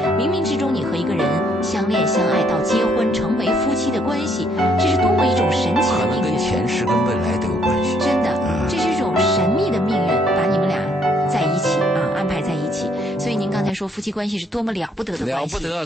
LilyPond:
<<
  \new Staff \with { instrumentName = "Grand piano" } { \time 12/8 \key a \dorian \tempo 4. = 52 <g' e''>4. <fis' d''>4 <g' e''>16 <e' c''>16 <fis' d''>8 <e' c''>4 <g' e''>4. | <a' fis''>16 <g' e''>16 <a' fis''>16 <c'' a''>16 <b' g''>8 <c'' a''>4. <d'' b''>4 <c'' a''>8 <fis' d''>4 <a' fis''>8 | <g' e''>4 <a' fis''>16 <g' e''>16 <g' d''>4 <a' fis''>8 <g' e''>16 <e' c''>16 <g' d''>4 r4. | }
  \new Staff \with { instrumentName = "Grand piano" } { \clef bass \time 12/8 \key a \dorian g,16 g16 a16 c'16 e'16 c'16 a16 g16 a16 g16 a16 g16 a16 g16 a16 g16 a16 c'16 e'16 c'16 a16 g16 a16 g16 | fis,16 fis16 a16 c'16 d'16 c'16 a16 fis16 a16 fis16 a16 fis16 a16 fis16 a16 fis16 a16 c'16 d'16 c'16 a16 fis16 a16 fis16 | g,16 d16 g16 b16 d'16 b16 g16 d16 g16 d16 g16 d16 g16 d16 g16 d16 g16 b16 d'16 b16 g16 d16 g16 d16 | }
>>